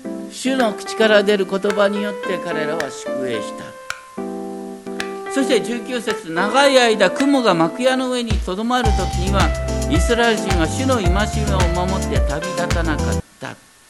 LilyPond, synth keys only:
\new Staff \with { instrumentName = "Synth keys" } { \time 4/4 \key c \major \tempo 4 = 109 <g a c' e'>16 r8 <g a c' e'>8 r8 <g a c' e'>4 r4 r16 | <a c' d' f'>16 r16 <a c' d' f'>8 r8 <a c' d' f'>4 r4 <g b e' g'>8~ | <g b e' g'>8 r16 <g b e' g'>8 r8 <g b e' g'>4 r8. <b c' e' a'>8~ | <b c' e' a'>16 r16 <b c' e' a'>8 r8 <b c' e' a'>4 r4. |
<a c' e' g' a'>16 r8 <a c' e' g' a'>16 r8 <a c' e' g' a'>8 r8. <a c' e' g' a'>16 r16 <a c' e' g' a'>16 r8 | <a c' d' f' a'>16 r8 <a c' d' f' b'>16 r8 <a c' d' f' a'>8 r8. <a c' d' f' a'>16 r16 <a c' d' f' a'>16 <g b e' g' b'>8 | }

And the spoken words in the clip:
主の口から出る言葉によって彼らは宿営した。そして19節長い間雲が幕屋の上にとどまる時には イスラエル人は主の戒めを守って旅立たなかった、